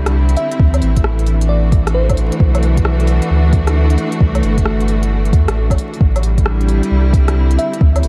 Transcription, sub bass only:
0, 0, Header, 1, 2, 480
1, 0, Start_track
1, 0, Tempo, 451128
1, 633, Time_signature, 4, 2, 24, 8
1, 8599, End_track
2, 0, Start_track
2, 0, Title_t, "Sub bass"
2, 0, Program_c, 0, 38
2, 0, Note_on_c, 0, 36, 96
2, 380, Note_off_c, 0, 36, 0
2, 631, Note_on_c, 0, 38, 101
2, 859, Note_off_c, 0, 38, 0
2, 880, Note_on_c, 0, 33, 106
2, 2453, Note_off_c, 0, 33, 0
2, 2553, Note_on_c, 0, 35, 101
2, 3409, Note_off_c, 0, 35, 0
2, 3518, Note_on_c, 0, 38, 99
2, 4225, Note_off_c, 0, 38, 0
2, 4473, Note_on_c, 0, 36, 105
2, 4700, Note_off_c, 0, 36, 0
2, 4715, Note_on_c, 0, 31, 107
2, 5670, Note_on_c, 0, 40, 102
2, 5686, Note_off_c, 0, 31, 0
2, 5815, Note_off_c, 0, 40, 0
2, 5831, Note_on_c, 0, 33, 82
2, 6143, Note_off_c, 0, 33, 0
2, 6394, Note_on_c, 0, 33, 102
2, 7250, Note_off_c, 0, 33, 0
2, 7354, Note_on_c, 0, 36, 97
2, 8063, Note_off_c, 0, 36, 0
2, 8310, Note_on_c, 0, 38, 103
2, 8538, Note_off_c, 0, 38, 0
2, 8553, Note_on_c, 0, 33, 103
2, 8599, Note_off_c, 0, 33, 0
2, 8599, End_track
0, 0, End_of_file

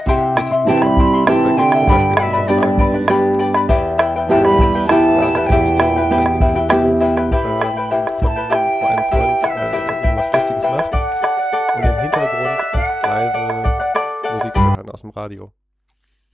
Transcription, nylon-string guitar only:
0, 0, Header, 1, 2, 480
1, 0, Start_track
1, 0, Key_signature, 1, "minor"
1, 0, Tempo, 604230
1, 45, Time_signature, 3, 2, 24, 8
1, 11719, End_track
2, 0, Start_track
2, 0, Title_t, "Nylon-string guitar"
2, 0, Program_c, 0, 24
2, 48, Note_on_c, 0, 48, 65
2, 530, Note_on_c, 0, 60, 51
2, 533, Note_on_c, 0, 64, 44
2, 539, Note_on_c, 0, 67, 52
2, 995, Note_off_c, 0, 60, 0
2, 997, Note_off_c, 0, 64, 0
2, 999, Note_off_c, 0, 67, 0
2, 1014, Note_on_c, 0, 60, 49
2, 1018, Note_on_c, 0, 64, 42
2, 1021, Note_on_c, 0, 67, 52
2, 1458, Note_off_c, 0, 48, 0
2, 1478, Note_off_c, 0, 60, 0
2, 1479, Note_off_c, 0, 64, 0
2, 1480, Note_off_c, 0, 67, 0
2, 1495, Note_on_c, 0, 43, 66
2, 1974, Note_on_c, 0, 59, 47
2, 1976, Note_on_c, 0, 62, 44
2, 1983, Note_on_c, 0, 67, 59
2, 2438, Note_off_c, 0, 59, 0
2, 2439, Note_off_c, 0, 62, 0
2, 2443, Note_off_c, 0, 67, 0
2, 2455, Note_on_c, 0, 59, 44
2, 2459, Note_on_c, 0, 62, 39
2, 2464, Note_on_c, 0, 67, 50
2, 2902, Note_off_c, 0, 43, 0
2, 2919, Note_off_c, 0, 59, 0
2, 2921, Note_off_c, 0, 62, 0
2, 2924, Note_off_c, 0, 67, 0
2, 2933, Note_on_c, 0, 40, 73
2, 3407, Note_on_c, 0, 59, 47
2, 3414, Note_on_c, 0, 64, 42
2, 3415, Note_on_c, 0, 67, 55
2, 3875, Note_off_c, 0, 59, 0
2, 3879, Note_off_c, 0, 64, 0
2, 3879, Note_off_c, 0, 67, 0
2, 3893, Note_on_c, 0, 59, 48
2, 3896, Note_on_c, 0, 64, 41
2, 3902, Note_on_c, 0, 67, 51
2, 4341, Note_off_c, 0, 40, 0
2, 4358, Note_off_c, 0, 59, 0
2, 4360, Note_off_c, 0, 64, 0
2, 4362, Note_off_c, 0, 67, 0
2, 4376, Note_on_c, 0, 40, 73
2, 4851, Note_on_c, 0, 59, 53
2, 4856, Note_on_c, 0, 64, 44
2, 4858, Note_on_c, 0, 67, 51
2, 5318, Note_off_c, 0, 59, 0
2, 5319, Note_off_c, 0, 64, 0
2, 5321, Note_off_c, 0, 67, 0
2, 5333, Note_on_c, 0, 59, 47
2, 5336, Note_on_c, 0, 64, 40
2, 5340, Note_on_c, 0, 67, 52
2, 5783, Note_off_c, 0, 40, 0
2, 5799, Note_off_c, 0, 59, 0
2, 5800, Note_off_c, 0, 64, 0
2, 5802, Note_off_c, 0, 67, 0
2, 11572, Note_on_c, 0, 43, 70
2, 11719, Note_off_c, 0, 43, 0
2, 11719, End_track
0, 0, End_of_file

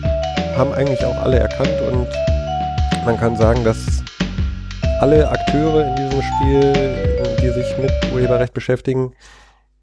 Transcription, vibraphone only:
0, 0, Header, 1, 2, 480
1, 0, Start_track
1, 0, Key_signature, 2, "major"
1, 0, Tempo, 638298
1, 1712, Time_signature, 4, 2, 24, 8
1, 6363, End_track
2, 0, Start_track
2, 0, Title_t, "Vibraphone"
2, 0, Program_c, 0, 11
2, 23, Note_on_c, 0, 76, 86
2, 166, Note_on_c, 0, 78, 94
2, 172, Note_off_c, 0, 76, 0
2, 262, Note_off_c, 0, 78, 0
2, 262, Note_on_c, 0, 74, 81
2, 397, Note_off_c, 0, 74, 0
2, 404, Note_on_c, 0, 73, 83
2, 648, Note_on_c, 0, 74, 86
2, 656, Note_off_c, 0, 73, 0
2, 746, Note_on_c, 0, 76, 86
2, 753, Note_off_c, 0, 74, 0
2, 1103, Note_off_c, 0, 76, 0
2, 1124, Note_on_c, 0, 74, 86
2, 1231, Note_on_c, 0, 73, 96
2, 1232, Note_off_c, 0, 74, 0
2, 1376, Note_off_c, 0, 73, 0
2, 1379, Note_on_c, 0, 74, 81
2, 1599, Note_off_c, 0, 74, 0
2, 1613, Note_on_c, 0, 76, 95
2, 1836, Note_off_c, 0, 76, 0
2, 1860, Note_on_c, 0, 78, 104
2, 2546, Note_off_c, 0, 78, 0
2, 3629, Note_on_c, 0, 76, 103
2, 3943, Note_on_c, 0, 77, 88
2, 3961, Note_off_c, 0, 76, 0
2, 4259, Note_on_c, 0, 78, 97
2, 4277, Note_off_c, 0, 77, 0
2, 4563, Note_off_c, 0, 78, 0
2, 4591, Note_on_c, 0, 79, 95
2, 4741, Note_off_c, 0, 79, 0
2, 4753, Note_on_c, 0, 81, 107
2, 4917, Note_off_c, 0, 81, 0
2, 4919, Note_on_c, 0, 78, 89
2, 5065, Note_off_c, 0, 78, 0
2, 5079, Note_on_c, 0, 74, 105
2, 5239, Note_on_c, 0, 71, 82
2, 5241, Note_off_c, 0, 74, 0
2, 5385, Note_off_c, 0, 71, 0
2, 5397, Note_on_c, 0, 73, 96
2, 5554, Note_on_c, 0, 74, 96
2, 5559, Note_off_c, 0, 73, 0
2, 5718, Note_off_c, 0, 74, 0
2, 5720, Note_on_c, 0, 73, 92
2, 5791, Note_off_c, 0, 73, 0
2, 5880, Note_on_c, 0, 74, 86
2, 6197, Note_on_c, 0, 76, 98
2, 6206, Note_off_c, 0, 74, 0
2, 6344, Note_off_c, 0, 76, 0
2, 6363, End_track
0, 0, End_of_file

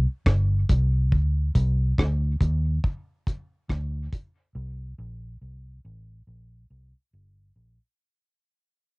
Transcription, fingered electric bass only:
0, 0, Header, 1, 2, 480
1, 0, Start_track
1, 0, Tempo, 858246
1, 625, Time_signature, 4, 2, 24, 8
1, 5025, End_track
2, 0, Start_track
2, 0, Title_t, "Fingered electric bass"
2, 0, Program_c, 0, 33
2, 148, Note_on_c, 0, 31, 81
2, 354, Note_off_c, 0, 31, 0
2, 391, Note_on_c, 0, 36, 80
2, 629, Note_off_c, 0, 36, 0
2, 629, Note_on_c, 0, 38, 106
2, 834, Note_off_c, 0, 38, 0
2, 869, Note_on_c, 0, 36, 91
2, 1074, Note_off_c, 0, 36, 0
2, 1111, Note_on_c, 0, 38, 85
2, 1316, Note_off_c, 0, 38, 0
2, 1348, Note_on_c, 0, 39, 92
2, 1554, Note_off_c, 0, 39, 0
2, 2070, Note_on_c, 0, 38, 88
2, 2275, Note_off_c, 0, 38, 0
2, 2546, Note_on_c, 0, 36, 93
2, 2752, Note_off_c, 0, 36, 0
2, 2787, Note_on_c, 0, 34, 89
2, 2993, Note_off_c, 0, 34, 0
2, 3028, Note_on_c, 0, 36, 72
2, 3234, Note_off_c, 0, 36, 0
2, 3270, Note_on_c, 0, 33, 89
2, 3475, Note_off_c, 0, 33, 0
2, 3508, Note_on_c, 0, 34, 80
2, 3714, Note_off_c, 0, 34, 0
2, 3749, Note_on_c, 0, 36, 86
2, 3868, Note_off_c, 0, 36, 0
2, 3990, Note_on_c, 0, 31, 82
2, 4195, Note_off_c, 0, 31, 0
2, 4227, Note_on_c, 0, 34, 69
2, 4346, Note_off_c, 0, 34, 0
2, 5025, End_track
0, 0, End_of_file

